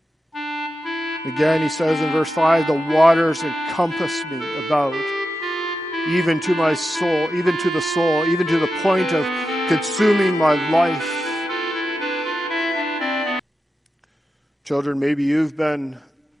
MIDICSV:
0, 0, Header, 1, 2, 480
1, 0, Start_track
1, 0, Tempo, 1020408
1, 158, Time_signature, 4, 2, 24, 8
1, 2557, Tempo, 1010101
1, 6339, End_track
2, 0, Start_track
2, 0, Title_t, "Pipe organ"
2, 0, Program_c, 0, 19
2, 159, Note_on_c, 0, 62, 72
2, 308, Note_off_c, 0, 62, 0
2, 396, Note_on_c, 0, 64, 74
2, 546, Note_off_c, 0, 64, 0
2, 635, Note_on_c, 0, 62, 75
2, 784, Note_off_c, 0, 62, 0
2, 876, Note_on_c, 0, 60, 69
2, 1025, Note_off_c, 0, 60, 0
2, 1113, Note_on_c, 0, 62, 76
2, 1263, Note_off_c, 0, 62, 0
2, 1357, Note_on_c, 0, 64, 74
2, 1506, Note_off_c, 0, 64, 0
2, 1592, Note_on_c, 0, 62, 71
2, 1743, Note_off_c, 0, 62, 0
2, 1833, Note_on_c, 0, 64, 74
2, 1984, Note_off_c, 0, 64, 0
2, 2070, Note_on_c, 0, 69, 82
2, 2221, Note_off_c, 0, 69, 0
2, 2312, Note_on_c, 0, 67, 72
2, 2461, Note_off_c, 0, 67, 0
2, 2544, Note_on_c, 0, 65, 76
2, 2697, Note_off_c, 0, 65, 0
2, 2787, Note_on_c, 0, 64, 74
2, 2939, Note_off_c, 0, 64, 0
2, 3030, Note_on_c, 0, 62, 76
2, 3181, Note_off_c, 0, 62, 0
2, 3272, Note_on_c, 0, 64, 75
2, 3423, Note_off_c, 0, 64, 0
2, 3514, Note_on_c, 0, 65, 74
2, 3925, Note_off_c, 0, 65, 0
2, 3994, Note_on_c, 0, 69, 76
2, 3995, Note_on_c, 0, 64, 65
2, 4097, Note_off_c, 0, 64, 0
2, 4111, Note_on_c, 0, 62, 65
2, 4142, Note_off_c, 0, 69, 0
2, 4215, Note_off_c, 0, 62, 0
2, 4233, Note_on_c, 0, 60, 64
2, 4235, Note_on_c, 0, 71, 76
2, 4336, Note_off_c, 0, 60, 0
2, 4350, Note_on_c, 0, 59, 60
2, 4383, Note_off_c, 0, 71, 0
2, 4455, Note_off_c, 0, 59, 0
2, 4473, Note_on_c, 0, 60, 66
2, 4473, Note_on_c, 0, 69, 77
2, 4622, Note_off_c, 0, 60, 0
2, 4622, Note_off_c, 0, 69, 0
2, 4713, Note_on_c, 0, 67, 72
2, 4715, Note_on_c, 0, 64, 68
2, 4862, Note_off_c, 0, 67, 0
2, 4864, Note_off_c, 0, 64, 0
2, 4952, Note_on_c, 0, 62, 70
2, 4953, Note_on_c, 0, 69, 80
2, 5056, Note_off_c, 0, 62, 0
2, 5071, Note_on_c, 0, 60, 61
2, 5102, Note_off_c, 0, 69, 0
2, 5176, Note_off_c, 0, 60, 0
2, 5195, Note_on_c, 0, 71, 77
2, 5196, Note_on_c, 0, 62, 69
2, 5298, Note_off_c, 0, 62, 0
2, 5318, Note_on_c, 0, 64, 60
2, 5344, Note_off_c, 0, 71, 0
2, 5419, Note_off_c, 0, 64, 0
2, 5433, Note_on_c, 0, 69, 72
2, 5434, Note_on_c, 0, 65, 61
2, 5537, Note_off_c, 0, 65, 0
2, 5554, Note_on_c, 0, 64, 69
2, 5582, Note_off_c, 0, 69, 0
2, 5657, Note_off_c, 0, 64, 0
2, 5677, Note_on_c, 0, 62, 72
2, 5677, Note_on_c, 0, 71, 81
2, 5779, Note_off_c, 0, 62, 0
2, 5792, Note_on_c, 0, 65, 62
2, 5825, Note_off_c, 0, 71, 0
2, 5896, Note_off_c, 0, 65, 0
2, 5909, Note_on_c, 0, 64, 73
2, 5912, Note_on_c, 0, 76, 83
2, 6015, Note_off_c, 0, 64, 0
2, 6035, Note_on_c, 0, 62, 69
2, 6061, Note_off_c, 0, 76, 0
2, 6137, Note_off_c, 0, 62, 0
2, 6151, Note_on_c, 0, 60, 71
2, 6152, Note_on_c, 0, 74, 84
2, 6255, Note_off_c, 0, 60, 0
2, 6271, Note_on_c, 0, 59, 65
2, 6301, Note_off_c, 0, 74, 0
2, 6339, Note_off_c, 0, 59, 0
2, 6339, End_track
0, 0, End_of_file